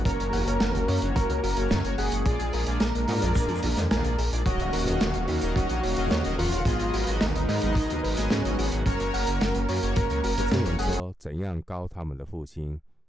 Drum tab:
HH |xxoxxxoxxxoxxxox|xxoxxxoxxxoxxxox|xxoxxxoxxxoxxxox|xxoxxxoxxxoxxxox|
SD |----o-------o---|----o-o----oo---|----o-------o---|----o-o----oo---|
BD |o-------o-------|o-------o-------|o-------o-------|o-------o-------|

HH |xxoxxxoxxxoxxxox|
SD |----o-------o---|
BD |o-------o-------|